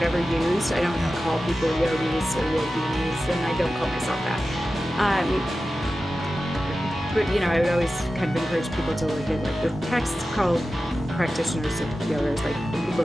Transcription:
<<
  \new Staff \with { instrumentName = "Lead electric guitar" } { \time 4/4 \key e \lydian \tempo 4 = 166 r1 | r8 dis''8 fis''4 ais''8 b''8 b''8 ais''8 | gis''8. fis''8. ais''8 gis''8 gis''8 fis''8. r16 | r1 |
r2 r8 ais''8 gis''8 fis''8~ | \key b \mixolydian fis''8 fis''8 gis''8 fis''8 dis''8 fis''8 dis''8 cis''8~ | cis''8 dis''2 r4. | r1 |
r2 r8 a''8 gis''8 fis''8 | }
  \new Staff \with { instrumentName = "Distorted electric guitar" } { \clef bass \time 4/4 \key e \lydian <e, b, e>8 <e, b, e>8 <e, b, e>8 <e, b, e>8 <e, b, e>8 <e, b, e>8 <e, b, e>8 <e, b, e>8 | <b, fis b>8 <b, fis b>8 <b, fis b>8 <b, fis b>8 <b, fis b>8 <b, fis b>8 <b, fis b>8 <b, fis b>8 | <b, fis b>8 <b, fis b>8 <b, fis b>8 <b, fis b>8 <b, fis b>8 <b, fis b>8 <b, fis b>8 <b, fis b>8 | <e, b, e>8 <e, b, e>8 <e, b, e>8 <e, b, e>8 <e, b, e>8 <e, b, e>8 <e, b, e>8 <e, b, e>8 |
<fis, cis fis>8 <fis, cis fis>8 <fis, cis fis>8 <fis, cis fis>8 <fis, cis fis>8 <fis, cis fis>8 <fis, cis fis>8 <fis, cis fis>8 | \key b \mixolydian <b, fis b>8 <b, fis>8 <b, fis>8 <b, fis b>8 <b, fis>8 <b, fis>8 <b, fis b>8 <b, fis>8 | <gis, dis gis>8 <gis, dis>8 <gis, dis>8 <gis, dis>8 <gis, dis gis>8 <gis, dis>8 <gis, dis>8 <e, b, e>8 | <e, b, e>8 <e, b,>8 <e, b,>8 <e, b, e>8 <e, b,>8 <e, b,>8 <e, b, e>8 <e, b,>8 |
<a, e a>8 <a, e>8 <a, e>8 <a, e>8 <a, e a>8 <a, e>8 <a, e>8 <a, e>8 | }
  \new Staff \with { instrumentName = "Distorted electric guitar" } { \clef bass \time 4/4 \key e \lydian <e, b, e>2~ <e, b, e>8 <e, b, e>8 <e, b, e>4 | <b, fis b>2~ <b, fis b>8 <b, fis b>8 <b, fis b>4 | <b, fis b>2~ <b, fis b>8 <b, fis b>8 <b, fis b>4 | <e, b, e>2~ <e, b, e>8 <e, b, e>8 <e, b, e>4 |
<fis, cis fis>2~ <fis, cis fis>8 <fis, cis fis>8 <fis, cis fis>4 | \key b \mixolydian r1 | r1 | r1 |
r1 | }
  \new Staff \with { instrumentName = "Picked electric bass" } { \clef bass \time 4/4 \key e \lydian e,,8 e,,8 e,,8 e,,8 e,4 e,,8 ais,,8 | b,,8 b,,8 b,,4 b,,8 fis,,8 b,,8 b,,8 | b,,8 b,,8 b,,8 b,,8 b,4 b,,8 b,,8 | e,,8 e,,8 e,,4 e,,8 b,,8 e,,8 e,,8 |
fis,,8 fis,,8 fis,,8 fis,,8 fis,4 fis,,8 fis,,8 | \key b \mixolydian b,,8 fis,8 b,,8 b,,8 b,,8 b,8 b,,8 b,,8 | gis,,8 gis,,8 gis,,8 gis,,8 gis,,8 gis,,8 dis,8 e,,8 | e,,8 b,,8 e,,8 e,,8 e,,8 e,8 e,,8 gis,,8 |
a,,8 a,,8 a,,8 a,,8 a,,8 a,,8 ais,,4 | }
  \new DrumStaff \with { instrumentName = "Drums" } \drummode { \time 4/4 <hho bd>8. bd16 <hho sn>8. bd16 <hho bd>8 bd8 <hho sn>4 | <cymc bd>8. bd16 <hho sn>8. bd16 <hho bd>8 bd8 <hho sn>4 | <hho bd>8. bd16 <hho sn>8. bd16 <hho bd>8 bd8 <hho sn>4 | <cymc bd>8. bd16 <hho sn>8. bd16 <hho bd>8 bd8 <hho sn>4 |
<bd sn>4 tommh8 tommh8 <bd toml>4 tomfh8 tomfh8 | <hho bd>8 bd16 bd16 <hho sn>8 bd8 <hho bd>4 <hho sn>4 | <hho bd>8 bd16 bd16 <hho sn>8 bd8 <hho bd>4 <hho sn>8 bd8 | cymc8 bd16 bd16 <hho sn>8 bd8 <hho bd>4 <hho sn>4 |
<hho bd>8 bd16 bd16 <hho sn>8 bd8 <hho bd>4 sn8 sn8 | }
>>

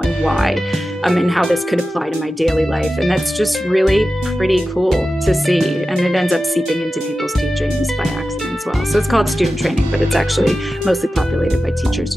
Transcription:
<<
  \new Staff \with { instrumentName = "Lead electric guitar" } { \time 7/8 \key g \mixolydian \tempo 4 = 86 d''8. b'8. a'8 g'4 r8 | e''8. d''8. c''8 b'4 r8 | e''8. d''8. c''16 d''8. b'8. a'16 | d''8. b'8. a'8 g'4 r8 |
\key g \major r8 b'16 a'16 g'4 b'4 r8 | }
  \new Staff \with { instrumentName = "Tine electric piano" } { \time 7/8 \key g \mixolydian e'4 d'8 g'8 e'4 d'8 | d'8 b8 d'4 d'8 b8 e'8 | e'4 d'8 f'8 e'4 d'8 | d'8 c'8 d'4 d'8 c'8 f'8 |
\key g \major e'4 d'8 g'8 e'4 d'8 | }
  \new Staff \with { instrumentName = "Fingered electric bass" } { \clef bass \time 7/8 \key g \mixolydian g,,8 g,2 r4 | d,2 g,,4. | d,8 d2 r4 | g,,2 g,,4. |
\key g \major g,,2 e,,8 e,,8 fis,,8 | }
  \new DrumStaff \with { instrumentName = "Drums" } \drummode { \time 7/8 <cymc bd>8 <hh bd>8 <hh sn>8 hh8 hh8 hh8 hh8 | <hh bd>8 hh8 <hh sn>8 hh8 <hh bd>8 hh8 hh8 | <hh bd>8 <hh bd>8 <hh sn>8 hh8 hh8 hh8 hh8 | <hh bd>8 hh8 <hh sn>8 hh8 <bd sn>16 sn8 sn16 sn16 sn16 |
<cymc bd>8 hh8 <hh sn>8 hh8 <hh bd>8 <hh bd>8 <hh bd>8 | }
>>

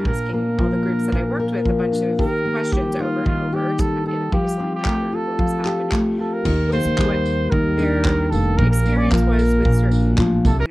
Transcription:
<<
  \new Staff \with { instrumentName = "Trumpet" } { \time 4/4 \key bes \major \tempo 4 = 112 bes'8 bes'2. r8 | bes'4 g'8 f'8 f'8 g'8 a'8 a'8 | g'8. g'8. a'4. r8 a'16 bes'16~ | bes'8 c''4. bes'4. a'8 |
bes'16 bes'8 d''16 bes'2 r8 a'16 bes'16 | }
  \new Staff \with { instrumentName = "Steel-string acoustic guitar" } { \time 4/4 \key bes \major <bes, bes'>8 bes8 f8 d'8 bes,8 bes'8 f8 d'8 | <ees g'>8 bes8 g8 ees'8 ees8 g'8 g8 ees'8 | <f g'>8 c'8 a8 f'8 f8 g'8 a8 f'8 | ees8 bes8 g4 ees8 d'8 g8 bes8 |
bes,8 bes8 f4 bes,8 d'8 f8 c8 | }
  \new Staff \with { instrumentName = "Upright bass" } { \clef bass \time 4/4 \key bes \major r1 | r1 | r1 | ees,8. ees,16 ees,4 ees,4. f,,8 |
bes,,4 bes,,4 bes,,4 a,,8 c,8 | }
  \new DrumStaff \with { instrumentName = "Drums" } \drummode { \time 4/4 bd4 bd4 bd4 bd4 | bd4 bd4 bd4 bd4 | bd4 <hc bd>4 bd8 hc8 <hc bd>4 | <cymc bd>8 tamb8 <hc bd>8 tamb8 bd8 tamb8 <hc bd>8 tamb8 |
bd8 tamb8 <hc bd>8 tamb8 bd8 tamb8 <hc bd>8 <bd tamb>8 | }
>>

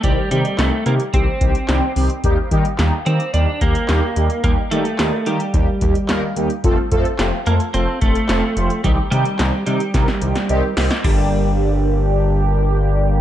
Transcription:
<<
  \new Staff \with { instrumentName = "Analog polysynth" } { \time 4/4 \key g \minor \tempo 4 = 109 <ees g c' ees' g'>16 r16 <ees g c' ees' g'>16 r16 <ees g c' ees' g'>16 r16 <ees g c' ees' g'>16 r16 <ees g c' ees' g'>16 r16 <ees g c' ees' g'>16 r16 <ees g c' ees' g'>16 r16 <ees g c' ees' g'>16 r16 | <ees g bes ees' g'>16 r16 <ees g bes ees' g'>16 r16 <ees g bes ees' g'>16 r16 <ees g bes ees' g'>16 r16 <ees g bes ees' g'>16 r16 <ees g bes ees' g'>16 r16 <ees g bes ees' g'>16 r16 <ees g bes ees' g'>16 r16 | <ees g bes ees' g'>16 r16 <ees g bes ees' g'>16 r16 <ees g bes ees' g'>16 r16 <ees g bes ees' g'>16 r16 <ees g bes ees' g'>16 r16 <ees g bes ees' g'>16 r16 <ees g bes ees' bes'>16 r16 <ees g bes ees' g'>16 r16 | <f a c' f' a'>16 r16 <f a c' f' a'>16 r16 <f a c' f' g'>16 r16 <f a c' f' a'>16 r16 <f a c' f' a'>16 r16 <f a c' f' a'>16 r16 <f a c' f' a'>16 r16 <f a c' f' c''>16 r16 |
<ees g c' ees' g'>16 r16 <ees g c' ees' g'>16 r16 <ees g c' ees' g'>16 r16 <ees g c' ees' g'>16 r16 <ees g c' ees' bes'>16 r16 <ees g c' ees' g'>16 r16 <ees g c' ees' g'>16 r16 <ees g c' ees' g'>16 r16 | <g bes d' g'>1 | }
  \new Staff \with { instrumentName = "Clean electric guitar" } { \time 4/4 \key g \minor g8 g8 a8 bes8 c'4. r8 | r4. c'8 d'8 bes4. | bes8 a4 g2 r8 | r4. bes8 c'8 a4. |
g8 g4 g2 r8 | d1 | }
  \new Staff \with { instrumentName = "Analog synth bass" } { \clef bass \time 4/4 \key g \minor c,16 r16 c16 r16 c,16 r16 c16 r16 c,16 r16 c,16 r16 c,16 r16 c,16 r16 | ees,16 r16 ees16 r16 ees,16 r16 ees16 r16 ees,16 r16 ees,16 r16 ees,16 r16 ees,16 r16 | ees,16 r16 ees16 r16 ees,16 r16 ees16 r16 ees,16 r16 ees,16 r16 ees,16 r16 ees,16 r16 | f,,16 r16 f,16 r16 f,,16 r16 f,16 r16 f,,16 r16 f,,16 r16 f,,16 r16 f,,16 r16 |
c,16 r16 c16 r16 c,16 r16 c16 r16 c,16 r16 c,16 r16 c,16 r16 c,16 r16 | g,,1 | }
  \new DrumStaff \with { instrumentName = "Drums" } \drummode { \time 4/4 <hh bd>8 hh16 hh16 <hc hh sn>8 hh16 hh16 <hh bd>8 <hh bd>16 hh16 <hc hh sn>8 hho16 hh16 | <hh bd>8 <hh bd>16 hh16 <hc hh sn>8 hh16 hh16 hh8 <hh bd>16 hh16 <hc hh sn>8 hh16 hh16 | <hh bd>8 hh16 hh16 <hc hh sn>8 hh16 hh16 <hh bd>8 <hh bd>16 hh16 <hc hh sn>8 hh16 hh16 | <hh bd>8 <hh bd>16 hh16 <hc hh sn>8 hh16 hh16 hh8 <hh bd>16 hh16 <hc hh sn>8 hh16 hh16 |
<hh bd>8 hh16 hh16 <hc hh sn>8 hh16 hh16 <hh bd sn>16 sn16 hh16 <hh sn>16 hh8 <hho sn>16 <hh sn>16 | <cymc bd>4 r4 r4 r4 | }
>>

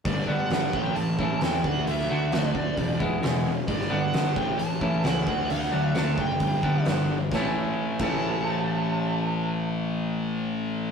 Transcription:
<<
  \new Staff \with { instrumentName = "Lead electric guitar" } { \time 4/4 \key a \mixolydian \tempo 4 = 132 d''8. fis''8. g''8 a''4 g''8 fis''8 | e''4 d''4. r4. | d''8. fis''8. g''8 a''4 fis''4 | fis''4 a''8 g''4. r4 |
a''16 r4 r16 a''2~ a''8~ | a''1 | }
  \new Staff \with { instrumentName = "Clean electric guitar" } { \time 4/4 \key a \mixolydian r8 <d g b d'>8 <d g b d'>8 r4 <e a cis' e'>8 <e a cis' e'>8 r8 | r8 <d a d' fis'>8 <d a d' fis'>8 r4 <e gis b e'>8 <e gis b e'>8 r8 | r8 <d g b d'>8 <d g b d'>8 r4 <e a cis' e'>8 <e a cis' e'>8 r8 | r8 <d fis a d'>8 <d fis a d'>8 r4 <d g b d'>8 <d g b d'>8 r8 |
<a, e a cis' e'>8 r4 <a, e a cis' e'>2~ <a, e a cis' e'>8~ | <a, e a cis' e'>1 | }
  \new Staff \with { instrumentName = "Distorted electric guitar" } { \clef bass \time 4/4 \key a \mixolydian <g, d g>8 <g, d>8 <g, d>8 <a, e a>8 <a, e>8 <a, e>8 <a, e>8 <d a d'>8 | <d a d'>8 <d a>8 <d a>8 <d a>8 <e, b, e>8 <e, b,>8 <e, b,>8 <e, b,>8 | <g, d g>8 <g, d>8 <g, d>8 <a, e a>8 <a, e>8 <a, e>8 <a, e>8 <d a d'>8 | <d a d'>8 <d a>8 <d a>8 <d a>8 <g, d g>8 <g, d>8 <g, d>8 <g, d>8 |
<a, e a>8 r4 <a, e a>2~ <a, e a>8~ | <a, e a>1 | }
  \new Staff \with { instrumentName = "Picked electric bass" } { \clef bass \time 4/4 \key a \mixolydian g,,8 g,,8 g,,8 a,,8 a,,8 a,,8 e,8 d,8 | d,8 d,8 d,8 d,8 e,,8 e,,8 e,,4 | g,,8 g,,8 g,,8 a,,8 a,,8 a,,8 cis,8 d,8 | d,8 d,8 d,8 fis,,8 g,,8 g,,8 g,,4 |
a,,8 r4 a,,2~ a,,8~ | a,,1 | }
  \new DrumStaff \with { instrumentName = "Drums" } \drummode { \time 4/4 <hho bd>4 <hho sn>8 bd8 hho8 bd8 <hho sn>8 bd8 | hho16 sn8. <hho sn>8 bd8 <hho bd>8 bd8 <hho sn>4 | <hho bd>16 sn8. <hho sn>8 bd8 hho8 bd8 <hho sn>8 bd8 | hho16 sn8. <hho sn>8 bd8 <hho bd>8 bd8 <hho sn>4 |
<bd sn>4 r8 <cymc bd>8 r4 r4 | r4 r4 r4 r4 | }
>>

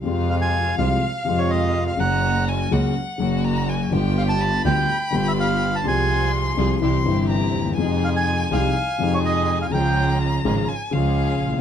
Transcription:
<<
  \new Staff \with { instrumentName = "Violin" } { \time 4/4 \key f \minor \tempo 4 = 124 f''1 | bes''4 aes''8 ges''4. bes''8 aes''8 | g''4 b''2. | c'''2 c'''4 bes''4 |
aes''1 | bes''2 aes''8 f''4. | }
  \new Staff \with { instrumentName = "Bandoneon" } { \time 4/4 \key f \minor r8 f''16 aes''8. f''4~ f''16 des''16 ees''8. f''16 | ges''4 r2. | r8 f''16 a''8. g''4~ g''16 e''16 f''8. a''16 | aes''4 r2. |
r8 f''16 aes''8. f''4~ f''16 des''16 ees''8. f''16 | g''4 r2. | }
  \new Staff \with { instrumentName = "String section" } { \time 4/4 \key f \minor <aes c' f'>4. <aes c' f'>8 r8 <aes c' f'>4. | <bes des' ges'>4. <bes des' ges'>8 r8 <bes des' ges'>4. | <b f' g'>4. <b f' g'>8 r8 <b f' g'>4. | <c' f' aes'>4. <c' f' aes'>8 <c' e' g'>8 <c' e' g'>4. |
<ees' f' aes'>4. <ees' f' aes'>8 r8 <ees' f' aes'>4. | <des' f' aes'>4. <des' f' aes'>8 r8 <des' f' aes'>4. | }
  \new Staff \with { instrumentName = "Grand piano" } { \clef bass \time 4/4 \key f \minor << { <f, c f aes f'>4. <c, c f aes f'>8 r8 <f, c f aes f'>4. | <ges, des ges bes ges'>4. <des, des ges bes ges'>8 r8 <ges, des ges bes ges'>4. | <g,, g, d g b f'>4. <d, d g b f'>8 r8 <g,, g, d g b f'>4. | <c, c f aes f'>4. <c, c f aes f'>8 <c, c e g e'>8 <g,, g, c e g e'>4. |
<f, c f aes ees'>4. <c, c f aes ees'>8 r8 <f, c f aes ees'>4. | <des, des f aes f'>4. <aes,, aes, des f aes f'>8 r8 <des, des f aes f'>4. | } \\ { r1 | r1 | r1 | r2. r8 r32 d,32 ees,32 e,32 |
r1 | r2. r8 r32 a,,32 bes,,32 r32 | } >> }
  \new Staff \with { instrumentName = "Double bass" } { \clef bass \time 4/4 \key f \minor f,4. c,8 r8 f,4. | ges,,4. des,8 r8 ges,,4. | g,,4. d,8 r8 g,,4. | c,4. c,8 c,8 g,,4 ees,8 |
f,4. c,8 r8 f,4. | des,4. aes,,8 r8 des,4 bes,,8 | }
>>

